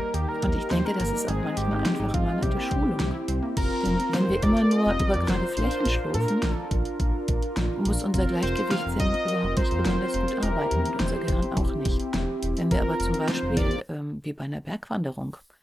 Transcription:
Already playing: A#3 D#4 G4 A#4
0.00 G3
0.14 D#2 D#3 G4, closed hi-hat
0.28 G3 A#4
0.42 D#2 A#3, kick, closed hi-hat
0.71 D#2 D#4 C5, snare, closed hi-hat
0.85 C#4 A#4
1.00 G1 A#3, closed hi-hat
1.14 G3
1.28 G#1 D#3 G#3 C4 D#4 G#4, closed hi-hat
1.43 G#3
1.57 G#1 C4 G4, closed hi-hat
1.71 G#1 D#4
1.85 snare, closed hi-hat
2.00 G#1 D#4
2.14 G#1 C4 F4, kick, closed hi-hat
2.28 G#3
2.42 C2 G3 C4 E4 G4, kick, closed hi-hat
2.57 A#3
2.71 C2 C4, kick, closed hi-hat
3.00 C2 G4, snare, closed hi-hat
3.14 E4
3.28 C2 C4, closed hi-hat
3.42 A#3
3.57 F1 C4 F4 A#4, kick, closed hi-hat, crash
3.85 F1, closed hi-hat
4.00 closed hi-hat
4.14 C5, snare, closed hi-hat
4.28 F1
4.43 F1 D5, kick, closed hi-hat
4.57 closed hi-hat
4.71 D#5, closed hi-hat
4.85 F1
4.99 kick, closed hi-hat
5.09 D5
5.14 F2, closed hi-hat
5.28 F1 C5, snare, closed hi-hat
5.57 A#1 D4 F4 A#4 C5, closed hi-hat
5.71 closed hi-hat
5.85 A#1, closed hi-hat
6.14 A#2 A#4, closed hi-hat
6.28 closed hi-hat
6.42 A#1, snare, closed hi-hat
6.52 A4
6.71 A#1, kick, closed hi-hat
6.85 closed hi-hat
7.00 A#1, kick, closed hi-hat
7.28 A#1, kick, closed hi-hat
7.42 closed hi-hat
7.57 A#1, snare, closed hi-hat
7.85 A#1, closed hi-hat
8.00 closed hi-hat
8.14 F1 C4 F4 A#4, kick, closed hi-hat
8.43 F1 C5, closed hi-hat
8.57 closed hi-hat
8.71 F5, snare, closed hi-hat
8.85 F1
9.00 F1 D#5, kick, closed hi-hat
9.14 closed hi-hat
9.28 closed hi-hat
9.43 F1
9.57 C5, kick, closed hi-hat
9.71 F2, closed hi-hat
9.85 F1, snare, closed hi-hat
10.14 F1, closed hi-hat
10.28 closed hi-hat
10.43 E1 C4 E4 G4 A#4, closed hi-hat
10.71 E2, closed hi-hat
10.85 closed hi-hat
11.00 E1 C5, snare, closed hi-hat
11.28 E1, kick, closed hi-hat
11.42 closed hi-hat
11.57 E1, kick, closed hi-hat
11.85 E1, kick, closed hi-hat
12.00 closed hi-hat
12.14 E1, snare, closed hi-hat
12.43 E1, closed hi-hat
12.57 closed hi-hat
12.71 F1 C4 F4 A#4, kick, closed hi-hat
13.00 F1, closed hi-hat
13.14 closed hi-hat
13.28 C5, snare, closed hi-hat
13.43 F1
13.57 F1 D5, kick, closed hi-hat
13.71 closed hi-hat

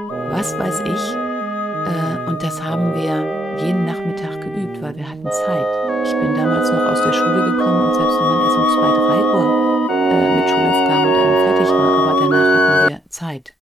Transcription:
Already playing: B5
0.10 D#2 B2 G#4 D#5 D#6
0.43 D#3
0.77 G#3
1.10 B3
1.41 G#3
1.73 D#3
2.06 B2
2.37 D#3
2.68 D#2 A#2 G4
3.00 D#3
3.32 G3
3.62 A#3
3.95 G3
4.27 D#3
4.60 A#2
4.93 D#3
5.25 G#2 D#5
5.84 B3 D#4
5.89 C#5
6.45 G#2 B4 D#6
7.02 B3 D#4
7.59 G#2 D#5 C#6
8.19 B3 D#4
8.77 G#2
9.34 B3 D#4 B5
9.88 F#2 C#4 F#4 F#5 A#5
10.45 C#4 F#4
11.04 F#2 C#5
11.66 C#4 F#4 D#5 C#6
12.31 F#2 C#5 F#6

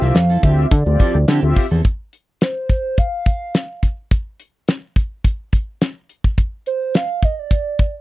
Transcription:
Already playing: C4 F4 G4 E5
0.01 C2 F3 C4 E4 G4 F5
0.15 F2, muted clean electric guitar stroke, snare, closed hi-hat
0.30 F3 C4 E4 A4
0.43 D2 F3 C4 E4 F4 G4 E5, kick, closed hi-hat
0.58 muted clean electric guitar stroke
0.66 E5
0.71 D3 D5, kick, closed hi-hat
0.86 D2 C4 F4 G4 D5, muted clean electric guitar stroke
0.99 F3 C4 E4 A4, kick, closed hi-hat
1.15 D2, muted clean electric guitar stroke
1.28 D3 F3 C4 E4 G4, snare, closed hi-hat
1.43 D2 C4 F4 G4 E5, muted clean electric guitar stroke
1.56 muted clean electric guitar stroke, kick, open hi-hat
1.71 E2 F3 C4 E4 A4
1.85 kick, closed hi-hat
2.13 closed hi-hat
2.41 C5, snare, closed hi-hat
2.69 kick, closed hi-hat
2.98 F5, kick, closed hi-hat
3.26 kick, closed hi-hat
3.54 snare, closed hi-hat
3.83 kick, closed hi-hat
4.11 kick, closed hi-hat
4.40 closed hi-hat
4.68 snare, closed hi-hat
4.96 kick, closed hi-hat
5.24 kick, closed hi-hat
5.53 kick, closed hi-hat
5.81 snare, closed hi-hat
6.09 closed hi-hat
6.24 kick
6.38 kick, closed hi-hat
6.66 C5, closed hi-hat
6.94 F5, snare, closed hi-hat
7.23 D#5, kick, closed hi-hat
7.39 D5
7.51 kick, closed hi-hat
7.79 kick, closed hi-hat

